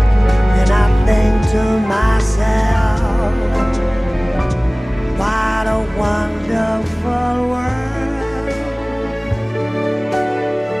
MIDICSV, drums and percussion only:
0, 0, Header, 1, 2, 480
1, 0, Start_track
1, 0, Tempo, 769231
1, 1853, Time_signature, 4, 2, 24, 8
1, 6120, End_track
2, 0, Start_track
2, 0, Title_t, "Drums"
2, 411, Note_on_c, 9, 82, 50
2, 474, Note_off_c, 9, 82, 0
2, 891, Note_on_c, 9, 82, 53
2, 893, Note_on_c, 9, 36, 105
2, 953, Note_off_c, 9, 82, 0
2, 956, Note_off_c, 9, 36, 0
2, 1372, Note_on_c, 9, 37, 88
2, 1372, Note_on_c, 9, 82, 51
2, 1434, Note_off_c, 9, 37, 0
2, 1434, Note_off_c, 9, 82, 0
2, 1610, Note_on_c, 9, 82, 27
2, 1673, Note_off_c, 9, 82, 0
2, 1850, Note_on_c, 9, 82, 55
2, 1854, Note_on_c, 9, 36, 97
2, 1912, Note_off_c, 9, 82, 0
2, 1916, Note_off_c, 9, 36, 0
2, 2331, Note_on_c, 9, 82, 52
2, 2393, Note_off_c, 9, 82, 0
2, 2810, Note_on_c, 9, 82, 55
2, 2814, Note_on_c, 9, 36, 102
2, 2872, Note_off_c, 9, 82, 0
2, 2877, Note_off_c, 9, 36, 0
2, 3290, Note_on_c, 9, 37, 88
2, 3290, Note_on_c, 9, 82, 53
2, 3353, Note_off_c, 9, 37, 0
2, 3353, Note_off_c, 9, 82, 0
2, 3531, Note_on_c, 9, 82, 29
2, 3593, Note_off_c, 9, 82, 0
2, 3770, Note_on_c, 9, 82, 55
2, 3774, Note_on_c, 9, 36, 102
2, 3832, Note_off_c, 9, 82, 0
2, 3837, Note_off_c, 9, 36, 0
2, 4009, Note_on_c, 9, 82, 30
2, 4072, Note_off_c, 9, 82, 0
2, 4251, Note_on_c, 9, 82, 53
2, 4313, Note_off_c, 9, 82, 0
2, 4490, Note_on_c, 9, 82, 29
2, 4553, Note_off_c, 9, 82, 0
2, 4731, Note_on_c, 9, 82, 55
2, 4734, Note_on_c, 9, 36, 106
2, 4794, Note_off_c, 9, 82, 0
2, 4796, Note_off_c, 9, 36, 0
2, 4973, Note_on_c, 9, 82, 30
2, 5035, Note_off_c, 9, 82, 0
2, 5212, Note_on_c, 9, 37, 95
2, 5212, Note_on_c, 9, 82, 54
2, 5274, Note_off_c, 9, 37, 0
2, 5274, Note_off_c, 9, 82, 0
2, 5451, Note_on_c, 9, 82, 31
2, 5514, Note_off_c, 9, 82, 0
2, 6120, End_track
0, 0, End_of_file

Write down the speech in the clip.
And I think to myself, what a wonderful world.